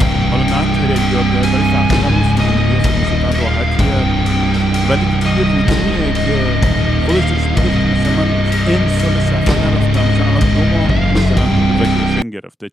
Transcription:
0.00 fingered electric bass C1, distorted electric guitar C2 G2 C3, lead electric guitar G5, kick, crash
0.48 crash
0.96 crash
1.43 lead electric guitar G#5, crash
1.90 fingered electric bass C#1, distorted electric guitar C#2 G#2 C#3, kick, snare, crash
2.37 lead electric guitar D#5, crash
2.84 fingered electric bass D#1, distorted electric guitar D#2 A#2 D#3, kick, crash
3.31 lead electric guitar F5, crash
3.79 fingered electric bass C1, distorted electric guitar C2 G2 C3, lead electric guitar G5, kick, crash
4.26 crash
4.53 snare
4.74 crash
5.21 crash
5.26 lead electric guitar D#5
5.67 fingered electric bass C#1, distorted electric guitar C#2 G#2 C#3, kick, crash
5.71 snare
6.15 lead electric guitar D#5, crash
6.62 fingered electric bass D#1, distorted electric guitar D#2 A#2 D#3, kick, crash
7.09 lead electric guitar F5, crash
7.57 fingered electric bass C1, distorted electric guitar C2 G2 C3, lead electric guitar D#5, kick, crash
8.05 crash
8.52 crash
8.99 crash
9.46 fingered electric bass C#1, distorted electric guitar C#2 G#2 C#3, kick, snare, crash
9.94 lead electric guitar D#5, crash
10.41 fingered electric bass C#1, distorted electric guitar C#2 G#2 C#3, kick, crash
10.89 fingered electric bass F#1, distorted electric guitar F#2 C#3 F#3, lead electric guitar F5, kick
11.15 snare
11.37 fingered electric bass C1, distorted electric guitar C2 G2 C3, lead electric guitar G5, kick, crash
11.85 crash

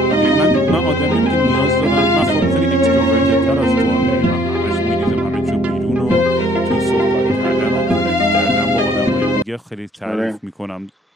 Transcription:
Already playing: felt piano F2 C3 G#3 G4, cello C4, violin section C5
0.11 felt piano G#3, cello D#4, violin section D#5, synth pluck F5
0.25 synth pluck F4
0.31 felt piano G4
0.51 felt piano C3, cello C#4, synth pluck G#4
0.56 violin section C#5
0.68 felt piano F2, cello C4, synth pluck G#4, violin section C5
0.88 felt piano G#4
0.97 synth pluck C5
1.07 felt piano G#3
1.11 cello A#3, synth pluck G#4, violin section A#4
1.25 cello C4, felt piano G#4, violin section C5, synth pluck G#5
1.40 synth pluck C5
1.45 felt piano C3
1.54 synth pluck G#4
1.64 felt piano G#4
1.69 synth pluck C5
1.83 felt piano G#3, cello F4, violin section F5, synth pluck G#5
1.97 synth pluck G#4
2.03 felt piano G#4
2.22 felt piano C3
2.27 cello D#4, synth pluck C5, violin section D#5
2.42 felt piano F2, cello C#4, synth pluck A#4, violin section C#5
2.62 felt piano F4
2.71 synth pluck C#5
2.82 felt piano A#3, synth pluck A#4
3.01 felt piano F4, synth pluck A#5
3.16 synth pluck C#5
3.22 felt piano C#3
3.32 synth pluck A#4
3.42 felt piano F4
3.46 synth pluck C#5
3.62 felt piano A#3, cello C4, violin section C5, synth pluck A#5
3.77 synth pluck A#4
3.82 felt piano F4
4.02 felt piano C3
4.08 synth pluck C#5
4.24 felt piano F2, cello F3, synth pluck F4, violin section F4
4.44 felt piano G4
4.55 synth pluck G#4
4.66 felt piano G#3
4.71 synth pluck F4
4.87 felt piano G4, synth pluck F5
5.02 synth pluck G#4
5.07 felt piano C3
5.18 synth pluck F4
5.27 felt piano G4
5.33 synth pluck G#4
5.47 felt piano G#3, synth pluck F5
5.64 synth pluck F4
5.69 felt piano G4
5.89 felt piano C3
5.96 synth pluck G#4
6.10 felt piano F2, cello F4, synth pluck F4, violin section C5
6.25 felt piano G4, synth pluck G#4
6.40 felt piano G#3, violin section A#4, synth pluck C5
6.55 synth pluck F4, felt piano C5
6.70 felt piano C3, cello G4, synth pluck G#4
6.86 felt piano G4
7.00 felt piano G#3, synth pluck F4
7.15 felt piano C5
7.29 felt piano C3, cello G#4, violin section C5
7.45 synth pluck F4, felt piano G4
7.60 felt piano G#3, synth pluck G#4
7.75 felt piano C5, synth pluck F5
7.90 felt piano F2, cello F4, synth pluck G#4, violin section F5
8.06 felt piano D#4, synth pluck C5
8.20 felt piano G#3, cello D#4, synth pluck D#5
8.34 synth pluck G#4, felt piano C5
8.49 felt piano C3, cello G#4, synth pluck C5
8.64 felt piano D#4
8.78 felt piano G#3, cello G4, synth pluck G#4, violin section D#5
8.93 felt piano C5
9.06 felt piano C3, cello F4, violin section C5
9.22 felt piano D#4, synth pluck G#4
9.35 felt piano G#3, cello D#4, synth pluck C5

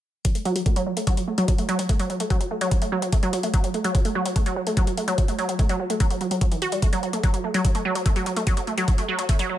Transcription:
0.25 synth arpeggio sound F#3, kick, closed hi-hat
0.35 synth arpeggio sound A3, closed hi-hat
0.45 synth arpeggio sound F#3, closed hi-hat
0.56 synth arpeggio sound F#3, closed hi-hat
0.66 synth arpeggio sound A3, kick, closed hi-hat
0.76 synth arpeggio sound F#3, closed hi-hat
0.86 synth arpeggio sound F#3
0.97 synth arpeggio sound A3, closed hi-hat
1.07 synth arpeggio sound F#3, kick, closed hi-hat
1.17 synth arpeggio sound F#3, closed hi-hat
1.28 synth arpeggio sound A3
1.38 synth arpeggio sound F#3, closed hi-hat
1.48 synth arpeggio sound F#3, kick, closed hi-hat
1.58 synth arpeggio sound A3, closed hi-hat
1.69 synth arpeggio sound F#3, closed hi-hat
1.79 synth arpeggio sound F#3, closed hi-hat
1.89 synth arpeggio sound A3, kick, closed hi-hat
2.00 synth arpeggio sound F#3, closed hi-hat
2.10 synth arpeggio sound F#3, closed hi-hat
2.20 synth arpeggio sound A3, closed hi-hat
2.30 synth arpeggio sound F#3, kick, closed hi-hat
2.41 synth arpeggio sound F#3, closed hi-hat
2.51 synth arpeggio sound A3
2.61 synth arpeggio sound F#3, closed hi-hat
2.71 synth arpeggio sound F#3, kick, closed hi-hat
2.82 synth arpeggio sound A3, closed hi-hat
2.92 synth arpeggio sound F#3
3.02 synth arpeggio sound F#3, closed hi-hat
3.12 synth arpeggio sound A3, kick, closed hi-hat
3.23 synth arpeggio sound F#3, closed hi-hat
3.33 synth arpeggio sound F#3, closed hi-hat
3.43 synth arpeggio sound A3, closed hi-hat
3.54 synth arpeggio sound F#3, kick, closed hi-hat
3.64 synth arpeggio sound F#3, closed hi-hat
3.74 synth arpeggio sound A3, closed hi-hat
3.84 synth arpeggio sound F#3, closed hi-hat
3.95 synth arpeggio sound F#3, kick, closed hi-hat
4.05 synth arpeggio sound A3, closed hi-hat
4.15 synth arpeggio sound F#3
4.26 synth arpeggio sound F#3, closed hi-hat
4.36 synth arpeggio sound A3, kick, closed hi-hat
4.46 synth arpeggio sound F#3, closed hi-hat
4.56 synth arpeggio sound F#3
4.67 synth arpeggio sound A3, closed hi-hat
4.77 synth arpeggio sound F#3, kick, closed hi-hat
4.87 synth arpeggio sound F#3, closed hi-hat
4.97 synth arpeggio sound A3, closed hi-hat
5.08 synth arpeggio sound F#3, closed hi-hat
5.18 synth arpeggio sound F#3, kick, closed hi-hat
5.28 synth arpeggio sound A3, closed hi-hat
5.39 synth arpeggio sound F#3, closed hi-hat
5.49 synth arpeggio sound F#3, closed hi-hat
5.59 synth arpeggio sound A3, kick, closed hi-hat
5.69 synth arpeggio sound F#3, closed hi-hat
5.80 synth arpeggio sound F#3
5.90 synth arpeggio sound A3, closed hi-hat
6.00 synth arpeggio sound F#3, kick, closed hi-hat
6.10 synth arpeggio sound F#3, closed hi-hat
6.21 synth arpeggio sound F#3, closed hi-hat
6.31 synth arpeggio sound F#3, closed hi-hat
6.41 synth arpeggio sound F#3, kick, closed hi-hat
6.52 synth arpeggio sound E3, closed hi-hat
6.62 synth arpeggio sound F#4, closed hi-hat
6.72 synth arpeggio sound G3, closed hi-hat
6.82 synth arpeggio sound A3, kick, closed hi-hat
6.93 synth arpeggio sound F#3, closed hi-hat
7.03 synth arpeggio sound F#3, closed hi-hat
7.13 synth arpeggio sound A3, closed hi-hat
7.23 synth arpeggio sound F#3, kick, closed hi-hat
7.34 synth arpeggio sound F#3, closed hi-hat
7.44 synth arpeggio sound A3
7.54 synth arpeggio sound F#3, closed hi-hat
7.65 synth arpeggio sound F#3, kick, closed hi-hat
7.75 synth arpeggio sound A3, closed hi-hat
7.85 synth arpeggio sound F#3
7.95 synth arpeggio sound F#3, closed hi-hat
8.06 synth arpeggio sound A3, kick, closed hi-hat
8.16 synth arpeggio sound F#3, closed hi-hat
8.26 synth arpeggio sound F#3, closed hi-hat
8.37 synth arpeggio sound A3, closed hi-hat
8.47 synth arpeggio sound F#3, kick, closed hi-hat
8.57 synth arpeggio sound F#3, closed hi-hat
8.67 synth arpeggio sound A3, closed hi-hat
8.78 synth arpeggio sound F#3, closed hi-hat
8.88 synth arpeggio sound F#3, kick, closed hi-hat
8.98 synth arpeggio sound A3, closed hi-hat
9.08 synth arpeggio sound F#3
9.19 synth arpeggio sound F#3, closed hi-hat
9.29 synth arpeggio sound A3, kick, closed hi-hat
9.39 synth arpeggio sound F#3, closed hi-hat
9.50 synth arpeggio sound F#3

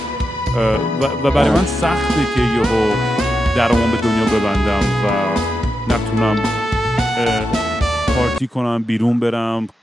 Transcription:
Already playing: upright bass D2, grand piano G#4, string section B4 B5
0.20 upright bass E2, kick, ride
0.46 upright bass B1, kick, tambourine
0.73 upright bass E3, grand piano B3 D4 E4 G#4
1.01 upright bass E2, horn section E4 G#4 B4, tambourine
1.28 upright bass D2, horn section E4 G#4 B4
1.42 snare
1.55 upright bass C#2, grand piano B3 C#4 E4 G#4, string section G#4 G#5, kick, snare, crash, tambourine
1.83 trumpet G#4, ride
2.10 snare, ride, tambourine
2.37 upright bass B1, kick, ride
2.51 upright bass C#2, ride
2.64 string section F#4 F#5, trumpet B4, kick, snare, ride, tambourine
2.91 upright bass B1, grand piano B3 C#4 E4 G#4, ride
3.04 snare
3.18 upright bass B1, trumpet C#5, snare, ride, tambourine
3.46 upright bass F2, kick, ride
3.72 upright bass E2, grand piano B3 D4 E4 G#4, string section E4 E5, trumpet B4, kick, snare, ride, tambourine
3.99 trumpet A4, ride
4.14 upright bass D2
4.27 upright bass D2, trumpet G#4, snare, ride, tambourine
4.54 upright bass C#2, kick, ride
4.68 ride
4.81 upright bass B1, string section B4 B5, kick, snare, ride, tambourine
5.08 upright bass E3, grand piano B3 D4 E4 G#4, ride
5.36 upright bass E2, snare, ride, tambourine
5.63 upright bass A#1, kick, ride
5.90 upright bass A1, grand piano A3 C#4 E4 A4, string section A4 A5, kick, snare, ride, tambourine
6.17 trumpet A4, ride
6.44 snare, ride, tambourine
6.72 upright bass G#1, kick, ride
6.85 upright bass B1
6.98 trumpet F#5, kick, snare, ride, tambourine
7.26 upright bass A1, grand piano A3 C#4 E4 A4, trumpet F#5, ride
7.39 upright bass A1, snare
7.53 upright bass E2, trumpet E5, snare, ride, tambourine
7.81 upright bass D#2, trumpet D5, kick, ride
8.07 upright bass D2, grand piano A3 C#4 D4 F4, string section C#5 C#6, trumpet C#5, kick, snare, ride, tambourine
8.15 grand piano F#4
8.34 ride

